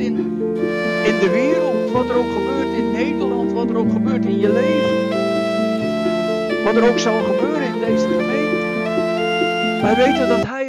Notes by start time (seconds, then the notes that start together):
Already playing: D2 F3
0.18 F4
0.40 A4
0.61 F4 D5
0.84 A3
1.07 F4
1.28 A4 C5
1.51 F4
1.73 A3
1.92 E2 G3 A#4
2.15 E4
2.35 G4
2.57 E4
2.78 A#3
2.99 E4
3.20 G4
3.42 E4
3.63 A#3
3.84 A2
4.05 E4
4.26 G4
4.46 E4 C5
4.69 A3
4.91 E4
5.11 G4 E5
5.35 E4
5.58 A3
5.81 D2 F3 E5
6.05 F4
6.28 A4
6.49 A3 F4 D5
6.73 A3
6.85 F3
6.96 F4
7.19 G3 A4 C5
7.38 F4 A#4
7.53 F3 A4
7.65 A3
7.73 A#4
7.87 D2 F3 C5
8.10 F4
8.20 D5
8.31 A4
8.52 F4
8.75 A3
8.85 E5
8.97 F4
9.18 A4 F5
9.41 F4
9.63 A3
9.82 E2 G3 G5
10.06 E4
10.16 E5
10.27 G4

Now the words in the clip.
in, in de wereld, wat er ook gebeurt in Nederland, wat er ook gebeurt in je leven. Wat er ook zal gebeuren in deze gemeente. Wij weten dat Hij